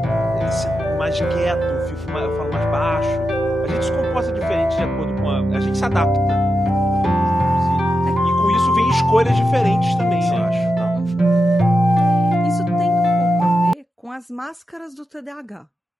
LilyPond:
<<
  \new Staff \with { instrumentName = "Flute" } { \time 12/8 \key a \phrygian \tempo 4. = 53 e''4 d''8 c''4 a'8 d''4 c''8 c''4 e''8 | r4. f''4 g''8 a''4 bes''8 c'''4 a''8 | g''4 f''8 e''4 d''8 g''4 f''8 f''4 a''8 | }
  \new Staff \with { instrumentName = "Harp" } { \clef bass \time 12/8 \key a \phrygian <a,, e' g' a'>8 e,8 g'8 e,8 a'8 e,8 a,,8 e'8 g'8 e,8 a'8 e,8 | c,8 g,8 g'8 g,8 a'8 g,8 f,8 c8 g'8 c8 a'8 c8 | bes,8 f8 f'8 f8 a'8 f8 bes,8 d'8 f'8 f8 a'8 f8 | }
>>